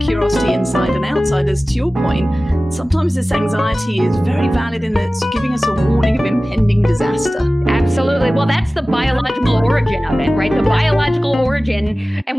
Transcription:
X:1
M:3/4
L:1/8
Q:"Swing" 1/4=147
K:C#phr
V:1 name="Hollow-body jazz guitar"
(3E G B e d ^B G- | G z4 z | z4 d c | B z4 z |
^A B c d c e | d3 B A F | ^E4 z2 | [K:Dm] z3 =B c _B |
A C _E G A G | F C z4 |]
V:2 name="Grand piano"
z [F,B,^B,EG]2 [F,=B,^B,E=B] z2 | z3 [E,G,B,CG]3 | [E,G,CDF] z3 [E,G,CDG] z | z [E,A,B,CG]2 [E,A,B,CF] z2 |
z4 [E,=G,^A,CF] z | [D,A,B,CF] z3 [D,A,B,CG] z | z [D,G,B,C^E]3 [=E,=G,A,C=E] z | [K:Dm] z [D,F,A,CE] z2 [D,F,A,CE] z |
z [_E,G,A,CF]2 [E,G,A,CD] z2 | z6 |]
V:3 name="Upright bass" clef=bass
G,,,2 B,,,2 D,,2 | C,,2 B,,,2 D,,2 | E,,2 F,,2 G,,2 | A,,2 F,,2 E,,2 |
F,,2 D,,2 C,,2 | B,,,2 A,,,2 B,,, z | C,,2 ^E,,2 A,,2 | [K:Dm] D,,2 C,, z A,,,2 |
F,,,2 G,,,2 A,,,2 | B,,,2 D,,2 G,,2 |]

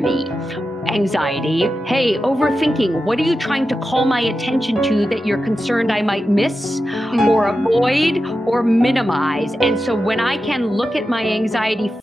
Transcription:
X:1
M:3/4
L:1/8
Q:1/4=75
K:F#m
V:1 name="Upright piano"
B3 c B2 | A4 B2 | c6 | g4 f z |
B3 d e2 |]
V:2 name="Upright piano" clef=bass
(3F,, E, F, (3E, G, E, (3F, E, G, | (3F,, E, D, (3E, A, E, (3D, E, A, | (3F,, F, C, (3F, A, F, (3C, F, A, | (3F,, F, C, (3F, A, F, (3C, F, A, |
(3F,, G, F, (3G, B, G, (3F, G, B, |]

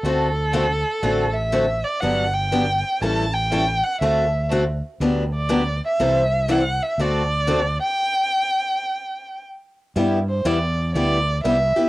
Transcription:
X:1
M:4/4
L:1/8
Q:"Swing" 1/4=121
K:G
V:1 name="Violin"
A4- A e2 d | f g3 a g2 f | e2 z3 d2 e- | e2 f e d3 g- |
g6 z2 | z c d2 d2 e2 |]
V:2 name="Steel-string acoustic guitar"
[D,A,CFA] z [D,A,CFA] z [D,A,CFA] z [D,A,CFA] z | [D,F,B,DG] z [D,F,B,DG] z [E,G,^CEA] z [E,G,CEA] z | [D,A,CFA] z [D,A,CFA] z [D,F,B,DG] z [D,F,B,DG] z | [C,E,G,CEA] z [C,E,G,CEA] z [D,A,CFA] z [D,A,CFA] z |
z8 | [G,B,EG] z [G,B,EG] z [G,B,EG] z [G,B,EG] [B,EG] |]
V:3 name="Steel-string acoustic guitar"
[D,A,CFA] z [D,A,CFA] z [D,A,CFA] z [D,A,CFA] z | [D,F,B,DG] z [D,F,B,DG] z [E,G,^CEA] z [E,G,CEA] z | [D,A,CFA] z [D,A,CFA] z [D,F,B,DG] z [D,F,B,DG] z | [C,E,G,CEA] z [C,E,G,CEA] z [D,A,CFA] z [D,A,CFA] z |
z8 | [G,B,EG] z [G,B,EG] z [G,B,EG] z [G,B,EG] z |]
V:4 name="Fretless electric bass" clef=bass
D,,4 A,,,4 | G,,,4 A,,,4 | D,,4 D,,4 | C,,4 D,,4 |
z8 | G,,2 E,,2 D,,2 C,, z |]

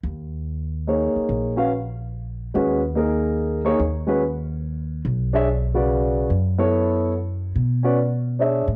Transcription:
X:1
M:3/4
L:1/8
Q:"Swing" 1/4=144
K:Ebphr
V:1 name="Grand piano"
z4 [B,EAd]2- | [B,EAd] [DGc=f] z4 | [A,DGc] z [B,EAB]3 [B,EAd] | z [A,DGc] z4 |
z [=DA^cf] z [^C,^F=B=d]3 | z [=B,F=A^c]3 z2 | z [^C^F=B=d] z2 [=DA^c_f] z |]
V:2 name="Upright bass" clef=bass
E,,4- E,, z | B,,,6 | E,,6 | E,,6 |
=B,,,6 | ^F,,6 | =B,,4- B,, =A,, |]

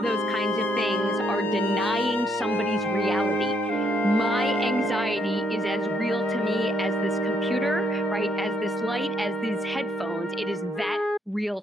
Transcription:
X:1
M:12/8
L:1/8
Q:3/8=41
K:Eb
V:1 name="Flute"
c'3 b3 a g2 f3 | e8- e z3 |]
V:2 name="Oboe"
A4 B2 c3 c3 | B8- B3 A |]
V:3 name="Clarinet"
E6 E3 D3 | E8- E3 z |]
V:4 name="French horn" clef=bass
A,6 A,3 A,3 | G,8- G,3 A |]
V:5 name="Bassoon" clef=bass
C,3 B,,3 A,,3 B,,3 | E,8- E,3 z |]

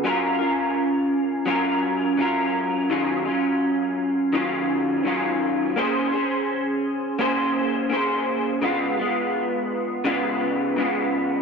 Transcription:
X:1
M:4/4
L:1/8
Q:"Swing 16ths" 1/4=84
K:Bbm
V:1 name="Clean electric guitar"
[G,DFB] [DFB]3 [G,DFB]2 [G,DFB]2 | [E,G,DF] [G,DF]3 [E,G,DF]2 [E,G,DF]2 | [B,DAc] [DAc]3 [B,DAc]2 [B,DAc]2 | [D,A,_CF] [A,CF]3 [D,A,CF]2 [D,A,CF]2 |]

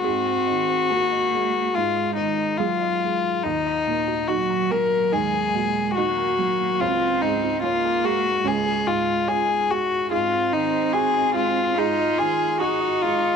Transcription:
X:1
M:4/4
L:1/16
Q:1/4=72
K:Abmix
V:1 name="Synth pluck"
A g e c A e e z A e c z A e z2 | E e B G E B B z E B G z E B z2 | D c A F D A A z D A F z D A z2 | A g e c A e e z A e c z A e z2 |]
V:2 name="Violin"
G8 F2 E2 F4 | E4 G2 B2 A4 G4 | F2 E2 F2 G2 A2 F2 A2 G2 | F2 E2 A2 F2 E2 A2 G2 F2 |]
V:3 name="Cello"
C4 B,4 A,6 z2 | z4 G,4 A,4 B,4 | C4 B,4 A,6 z2 | C8 F4 E4 |]
V:4 name="Felt piano" clef=bass
[A,,A,]2 E,2 G2 A,2 A,,2 E,2 G,2 A,2 | E,,2 B,,2 G2 G,2 E,,2 B,,2 G2 G,2 | D,,2 A,,2 F2 A,2 D,,2 A,,2 F2 A,2 | A,,2 E,2 G2 A,2 A,,2 E,2 G2 A,2 |]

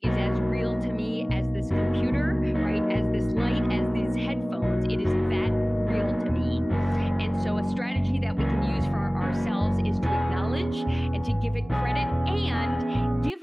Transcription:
X:1
M:4/4
L:1/16
Q:"Swing 16ths" 1/4=72
K:B
V:1 name="Clean electric guitar"
[B,,F,A,D]8 [B,,F,A,D]4 [F,A,D]4 | [B,,F,A,D]6 [F,A,D]2 [B,,F,A,D]4 [B,,F,A,D]4 | [F,,E,A,C]8 [F,,E,A,C]4 [F,,E,A,C]4 | [E,B,CG]8 [E,B,CG]4 [E,B,CG]4 |]
V:2 name="Picked electric bass" clef=bass
B,,,4- B,,, z B,,,2 F,,,2 C,,4 A,,,2 | B,,,4- B,,, z B,,,2 F,,,2 G,,,4 E,,,2 | F,,,4- F,,, z F,,,2 C,,2 F,,,4 F,,,2 | E,,,4 E,,,2 G,,,2 B,,,2 E,,,4 A,,,2 |]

